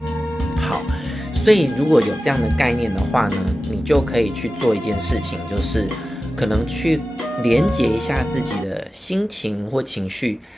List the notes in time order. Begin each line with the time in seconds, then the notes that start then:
Already playing: D#2 F#3 B3 C#4 D#4 A#4 C#5 A#5
0.07 closed hi-hat
0.38 G#1 F#3 B3 C#4 D#4 A#4, kick, cross-stick, closed hi-hat
0.57 kick
0.70 cross-stick, closed hi-hat
0.88 kick, closed hi-hat
1.04 C#2 C#4 C#5, closed hi-hat
1.13 D#4 D#5
1.22 F4 F5
1.29 F#4 F#5
1.35 C2 F#3 A#3 B3 D#4 G#4 G#5, kick, closed hi-hat
1.43 C4
1.68 closed hi-hat
1.86 closed hi-hat
2.00 cross-stick, closed hi-hat
2.32 D#2, closed hi-hat
2.51 kick
2.65 closed hi-hat
2.96 G#1 F#3 A#3 C4 D#4 G#4, kick, closed hi-hat
3.29 cross-stick, closed hi-hat
3.47 kick, closed hi-hat
3.63 D2, closed hi-hat
3.93 C#2 F3 C4 C#4 D#4 F4 G#4 F5, kick, closed hi-hat
4.27 closed hi-hat
4.60 cross-stick, closed hi-hat
4.92 F2, closed hi-hat
5.10 kick
5.24 closed hi-hat
5.55 A#1 F3 C4 C#4 D#4 G#4, kick, closed hi-hat
5.59 cross-stick
5.74 kick
5.88 cross-stick, closed hi-hat
6.22 C2 C4 C5, closed hi-hat
6.29 C#4 C#5
6.37 D#4 D#5
6.45 F4 F5
6.52 B1 F#3 B3 C#4 D4 F#4 A#4 F#5, kick, closed hi-hat
6.61 D#4
6.86 closed hi-hat
7.18 cross-stick, closed hi-hat
7.22 D#5
7.50 D#2, closed hi-hat
7.55 C#5
7.68 kick
7.84 A#4, closed hi-hat
8.15 G#1 F#3 B3 C#4 D#4 A#4, kick, cross-stick, closed hi-hat
8.48 G#4, cross-stick, closed hi-hat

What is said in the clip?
好。所以，如果有这样的概念的话呢，你就可以去做一件事情，就是可能去连接一下自己的心情或情绪，